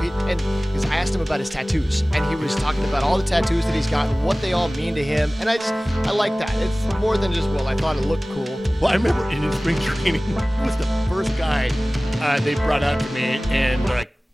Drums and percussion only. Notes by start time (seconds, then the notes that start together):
0.20 ride
0.39 ride
0.63 ride
0.82 snare, ride
1.07 ride
1.26 ride
1.51 ride
1.70 kick, ride
1.94 ride
2.13 kick, ride
2.57 snare, ride
2.82 snare
3.00 snare, ride
3.43 kick, ride
3.69 snare
3.87 ride
4.11 kick
4.31 snare, ride
4.56 snare
4.74 ride
5.17 kick, ride
5.42 ride
5.61 ride
5.86 snare
6.04 snare, ride
6.47 ride
6.91 kick, ride
7.15 ride
7.35 ride
7.59 ride
7.78 snare, ride
8.03 ride
8.22 ride
8.46 ride
8.65 kick, ride
8.89 ride
9.08 kick, ride
9.52 snare, ride
9.64 snare, ride
9.76 snare, ride
9.86 snare, ride
9.96 snare, ride
10.39 kick, ride
10.65 snare
10.82 ride
11.07 kick
11.26 snare, ride
11.51 snare
11.69 snare, ride
11.94 snare, ride
12.12 snare, ride
12.37 snare, ride
12.56 kick, ride
12.82 snare
13.00 snare, ride
13.43 ride
13.87 kick, ride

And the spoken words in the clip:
He, and because I asked him about his tattoos, and he was talking about all the tattoos that he's gotten, what they all mean to him. And I just I like that. It's more than just well, I thought it looked cool. Well, I remember in his spring training, he was the first guy uh, they brought out to me, and they're like,